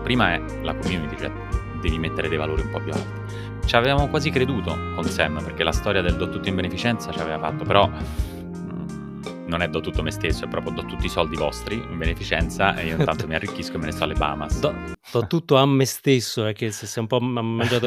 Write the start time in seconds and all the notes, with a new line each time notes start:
Already playing: G#1 D#3 G#3 A#3 C4 D#4 G4 A#4 G5 A#5 C6
0.14 D#4 A#4, closed hi-hat
0.33 G4
0.49 C4 A#4, closed hi-hat
0.68 G4
0.82 F4, snare, closed hi-hat
0.86 G#3 A#4
1.04 G4
1.17 G1 D#4 A#4, closed hi-hat
1.35 F4
1.39 G4
1.52 G1 G4 A#4, kick, closed hi-hat
1.73 G4
1.86 G#1 G#3 A#3 C4, kick, closed hi-hat
1.90 G#3 D#4 G4 A#4
2.09 G4
2.22 G#4, closed hi-hat
2.26 A#4
2.38 A#4
2.43 G4
2.57 A#4, kick, closed hi-hat
2.78 G4
2.93 G#3 A#4, snare, closed hi-hat
3.10 G4
3.28 A#4, closed hi-hat
3.46 G4
3.63 G1 A#4, kick, closed hi-hat
3.82 G4
3.96 F2 F3 G#3 C4 D#4 G4 F5 G5 D#6, kick, closed hi-hat
4.01 D#4 G5
4.16 D#4
4.34 F4 G4, closed hi-hat
4.52 D#4
4.68 G4 G#4, closed hi-hat
4.86 D#4
5.02 F3 G4 A#4, closed hi-hat
5.06 snare
5.21 D#4 C5
5.39 D#2 G4 A#4, closed hi-hat
5.57 D#4 G#4
5.73 C#2 F4 G4, kick, closed hi-hat
5.92 D#4
6.07 D#2 C#3 D#3 F3 A#3 C#4 F4 G4 F5 C#6, kick, closed hi-hat
6.11 D#4 G4
6.24 C#4
6.44 C4 F4, closed hi-hat
6.61 C#4
6.78 A#3 F4, closed hi-hat
6.95 C#4
7.14 D#3 F4, snare
7.30 C#4
7.48 D#4 F4, high tom
7.66 C#4, mid tom
7.83 D#2 F4, mid tom
7.99 C#4, floor tom
8.17 F2 F3 G#3, kick, closed hi-hat
8.21 C4 D#4 G4
8.54 D#4, closed hi-hat
8.89 D#2 G4, closed hi-hat
9.23 C4 D#4, cross-stick, closed hi-hat
9.59 D#2 D#4 G4, closed hi-hat
9.94 G#1 D#4, kick, closed hi-hat
10.29 A#1 A#2 F3 G#3 C4, kick, closed hi-hat
10.33 D4 F4 G5
10.65 C4, closed hi-hat
10.84 D4
10.99 F4, kick, closed hi-hat
11.05 G4
11.18 G4
11.35 D4 G#4, cross-stick, closed hi-hat
11.71 C2 G4, closed hi-hat
12.04 G1 C4, kick, closed hi-hat
12.24 D4
12.39 F1 F3 G#3 C4 D#4 F5 G5 D#6, kick, closed hi-hat
12.45 G4
12.76 C#4, closed hi-hat
12.94 D#4
13.10 F1 F4, closed hi-hat
13.28 G4
13.45 C4 D#4, cross-stick, closed hi-hat
13.82 F1 D#4 G4, closed hi-hat
14.15 C#2 D#4, kick, closed hi-hat
14.50 D#2 D#3 F3 A#3 C4 C#4 F4 G4 A#5 C6, kick, closed hi-hat
14.56 G4
14.87 F4, closed hi-hat